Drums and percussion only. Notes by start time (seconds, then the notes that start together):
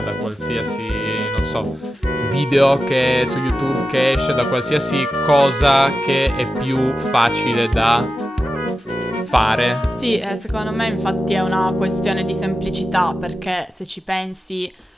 0.06 snare
0.20 snare
0.30 snare
0.40 snare
0.55 snare
0.69 snare
0.80 snare
0.89 kick, snare
1.04 snare
1.17 snare
1.38 kick
1.50 snare
1.63 snare
1.83 snare
1.93 snare
2.03 kick
2.16 snare
2.30 snare
2.52 snare
2.80 snare
2.90 snare
3.01 snare
3.29 snare
3.39 snare
3.49 kick
3.74 snare
3.95 snare
4.15 kick
4.28 snare
4.42 snare
4.64 snare
4.91 snare
5.01 snare
5.13 snare
5.40 snare
5.49 snare
5.61 kick
5.86 snare
6.06 snare
6.27 kick
6.40 snare
6.54 snare
6.76 snare
7.04 snare
7.14 snare
7.25 snare
7.63 snare
7.73 kick
7.98 snare
8.17 snare
8.38 kick
8.67 snare
8.77 snare
8.87 snare
9.00 snare
9.14 snare
9.26 snare
9.36 kick, snare
9.51 snare
9.84 kick
9.97 snare
10.08 snare
10.19 snare
10.29 snare
10.40 snare
10.49 kick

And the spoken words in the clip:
da qualsiasi, non so, video che su YouTube che esce, da qualsiasi cosa che è più facile da fare. Sì, eh, secondo me infatti è una questione di semplicità perché se ci pensi